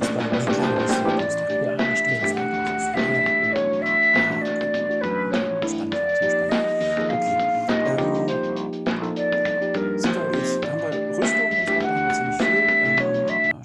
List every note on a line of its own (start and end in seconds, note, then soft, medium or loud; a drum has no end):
0.00 0.21 A1 medium
0.00 0.35 E3 medium
0.00 0.35 A3 medium
0.00 0.35 D4 medium
0.00 0.35 A4 medium
0.00 0.28 D5 medium
0.00 snare medium
0.00 high conga medium
0.19 snare medium
0.30 0.43 G1 medium
0.30 0.37 B4 medium
0.30 0.58 D5 medium
0.30 snare medium
0.46 0.99 E3 medium
0.46 0.99 A3 medium
0.46 1.00 D4 medium
0.46 1.00 G4 medium
0.46 muted fretless electric bass stroke soft
0.46 snare medium
0.46 high conga medium
0.46 low conga medium
0.58 0.75 D1 medium
0.58 1.19 C5 medium
0.58 0.87 A5 medium
0.58 snare medium
0.76 0.88 E1 medium
0.76 snare medium
0.76 high conga medium
0.89 1.04 G1 medium
0.89 1.17 G5 medium
0.89 snare medium
0.89 high conga medium
0.89 low conga medium
1.04 1.17 A1 medium
1.04 1.18 E3 medium
1.04 1.18 A3 medium
1.04 1.19 D4 medium
1.04 1.19 G4 loud
1.04 snare medium
1.18 1.41 A1 medium
1.18 1.76 D5 medium
1.18 kick medium
1.18 closed hi-hat medium
1.37 closed hi-hat soft
1.48 2.16 E3 medium
1.48 2.16 A3 soft
1.48 2.16 D4 medium
1.48 2.16 G4 medium
1.48 closed hi-hat medium
1.77 2.32 E5 medium
1.77 snare loud
1.77 closed hi-hat medium
1.96 closed hi-hat soft
2.08 2.42 G1 medium
2.08 open hi-hat medium
2.21 2.88 E3 medium
2.21 2.89 A3 medium
2.21 2.89 D4 medium
2.21 2.89 G4 medium
2.21 kick medium
2.35 2.96 F#5 medium
2.35 kick medium
2.35 closed hi-hat medium
2.53 2.75 D2 medium
2.53 closed hi-hat soft
2.67 kick medium
2.67 closed hi-hat medium
2.82 2.92 D2 medium
2.94 3.31 G1 medium
2.94 3.49 E3 medium
2.94 3.50 A3 medium
2.94 3.50 D4 medium
2.94 3.50 G4 medium
2.94 3.54 E5 medium
2.94 snare medium
2.94 closed hi-hat medium
3.14 closed hi-hat soft
3.26 kick medium
3.26 closed hi-hat soft
3.42 3.52 A2 medium
3.42 closed hi-hat soft
3.53 3.68 B1 medium
3.53 4.22 E3 medium
3.53 4.22 A3 medium
3.53 4.23 D4 medium
3.53 4.23 F#4 medium
3.53 3.83 C#5 medium
3.53 kick loud
3.53 closed hi-hat medium
3.71 3.94 B1 medium
3.71 closed hi-hat soft
3.82 4.43 E5 medium
3.82 closed hi-hat medium
4.03 closed hi-hat soft
4.14 4.36 A1 medium
4.14 snare loud
4.14 closed hi-hat medium
4.29 4.82 E3 medium
4.29 4.83 A3 medium
4.29 4.83 D4 medium
4.29 4.83 F#4 medium
4.29 closed hi-hat soft
4.41 5.03 D5 medium
4.41 closed hi-hat medium
4.46 snare soft
4.61 kick medium
4.61 closed hi-hat soft
4.74 4.86 B1 medium
4.74 kick medium
4.74 closed hi-hat medium
4.88 5.55 E3 medium
4.88 5.55 A3 medium
4.88 5.55 D4 medium
4.88 5.56 F#4 medium
4.88 closed hi-hat soft
5.01 5.33 F#2 medium
5.01 5.33 B4 medium
5.01 kick medium
5.01 closed hi-hat soft
5.31 5.45 B1 medium
5.31 5.64 C#5 medium
5.31 snare medium
5.31 closed hi-hat medium
5.49 5.59 A1 medium
5.61 5.84 F#1 medium
5.61 5.91 E3 medium
5.61 5.91 A3 medium
5.61 5.92 D4 medium
5.61 5.92 E4 medium
5.61 kick medium
5.61 open hi-hat medium
5.79 closed hi-hat soft
5.91 6.14 F1 medium
5.91 6.51 D5 medium
5.91 kick loud
5.91 closed hi-hat medium
6.09 closed hi-hat soft
6.21 6.88 F3 medium
6.21 6.89 A#3 medium
6.21 6.89 D#4 medium
6.21 6.89 G4 medium
6.21 closed hi-hat medium
6.49 7.11 D#5 medium
6.49 snare loud
6.49 closed hi-hat medium
6.68 closed hi-hat soft
6.80 7.15 D#2 medium
6.80 open hi-hat medium
6.97 7.62 F3 medium
6.97 7.63 A#3 medium
6.97 7.63 D#4 medium
6.97 7.63 G#4 medium
6.97 kick medium
6.97 snare soft
7.09 7.70 F5 medium
7.09 kick medium
7.09 closed hi-hat medium
7.26 7.48 A#1 medium
7.26 closed hi-hat soft
7.40 kick medium
7.40 closed hi-hat medium
7.55 7.65 A#1 medium
7.68 7.91 A#1 medium
7.68 7.96 F3 medium
7.68 7.96 A#3 medium
7.68 7.97 D#4 medium
7.68 7.97 G4 medium
7.68 8.27 D#5 medium
7.68 snare loud
7.68 closed hi-hat medium
7.85 closed hi-hat soft
7.97 8.33 C2 medium
7.97 8.91 F3 medium
7.97 8.91 A#3 medium
7.97 8.92 D#4 medium
7.97 8.92 G4 medium
7.97 kick medium
7.97 closed hi-hat medium
8.15 closed hi-hat soft
8.27 8.55 C5 medium
8.27 closed hi-hat medium
8.43 8.66 C2 medium
8.43 closed hi-hat soft
8.56 closed hi-hat medium
8.73 closed hi-hat soft
8.86 9.09 A#1 medium
8.86 snare medium
8.86 closed hi-hat medium
9.00 9.54 F3 medium
9.00 9.54 A#3 medium
9.00 9.55 D#4 medium
9.00 9.55 A4 medium
9.00 closed hi-hat soft
9.16 9.78 D5 medium
9.16 closed hi-hat medium
9.32 kick medium
9.32 closed hi-hat soft
9.45 9.58 C2 medium
9.45 kick medium
9.45 closed hi-hat medium
9.60 10.26 F3 medium
9.60 10.27 A#3 soft
9.60 10.27 D#4 medium
9.60 10.27 G4 medium
9.60 closed hi-hat soft
9.74 10.06 G2 medium
9.74 10.05 A#4 medium
9.74 kick medium
9.74 closed hi-hat medium
10.04 10.17 C2 medium
10.04 10.65 C5 medium
10.04 snare loud
10.04 closed hi-hat medium
10.21 10.31 A#1 medium
10.31 10.56 C3 medium
10.31 10.62 F3 medium
10.31 10.62 A#3 medium
10.31 10.62 D#4 medium
10.31 10.63 G4 medium
10.31 kick medium
10.31 open hi-hat medium
10.50 closed hi-hat soft
10.62 10.85 A1 medium
10.62 11.24 D5 medium
10.62 kick loud
10.62 closed hi-hat medium
10.79 closed hi-hat soft
10.91 11.59 E3 medium
10.91 11.59 A3 medium
10.91 11.59 D4 medium
10.91 11.59 G4 medium
10.91 closed hi-hat medium
11.22 11.81 E5 medium
11.22 snare loud
11.22 closed hi-hat medium
11.38 closed hi-hat soft
11.51 11.86 G1 medium
11.51 open hi-hat medium
11.66 12.32 E3 medium
11.66 12.32 A3 medium
11.66 12.33 D4 medium
11.66 12.33 G4 medium
11.66 kick medium
11.66 snare soft
11.80 12.43 F#5 medium
11.80 kick medium
11.80 closed hi-hat medium
11.96 12.18 D2 medium
11.96 closed hi-hat soft
12.10 kick medium
12.10 closed hi-hat medium
12.26 12.36 D2 medium
12.39 12.73 G1 medium
12.39 12.93 E3 medium
12.39 12.93 A3 medium
12.39 12.93 D4 medium
12.39 12.93 G4 medium
12.39 13.02 E5 medium
12.39 snare medium
12.39 closed hi-hat medium
12.56 closed hi-hat soft
12.68 kick medium
12.68 closed hi-hat medium
12.84 12.94 A2 medium
12.84 closed hi-hat soft
12.97 13.10 B1 medium
12.97 13.51 E3 medium
12.97 13.51 A3 medium
12.97 13.51 D4 medium
12.97 13.51 F#4 medium
12.97 13.31 C#5 medium
12.97 kick loud
12.97 closed hi-hat medium
13.14 13.36 B1 medium
13.14 closed hi-hat soft
13.28 13.51 E5 loud
13.28 closed hi-hat medium
13.44 closed hi-hat soft